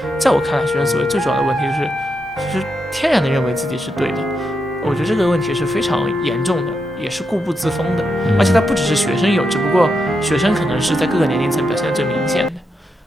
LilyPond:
<<
  \new Staff \with { instrumentName = "Clarinet" } { \time 3/4 \key ees \major \tempo 4 = 74 bes'4. aes''8 g''4 | c''4 bes'8. r16 aes'8 g'8 | f'2 c''4 | bes'4. aes'16 f'16 g'4 |
aes'16 g'16 f'16 ees'16 d'16 ees'16 f'8 c''4 | }
  \new Staff \with { instrumentName = "Grand piano" } { \clef bass \time 3/4 \key ees \major ees,4 bes,2 | g,,4 <bes ees'>4 <aes,, c' f'>4 | bes,,4 f,2 | ees,16 bes,16 g16 bes16 ees'16 bes16 g16 bes,16 g16 bes16 ees'16 g16 |
ees,16 ees16 f16 aes16 c'16 aes16 f16 ees16 f16 aes16 c'16 f16 | }
>>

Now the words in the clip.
在我看来，学生思维最主要的问题就是，就是天然的认为自己是对的。我觉得这个问题是非常严重的，也是固步自封的，而且它不只是学生有，只不过学生可能是在各个年龄层表现的最明显的。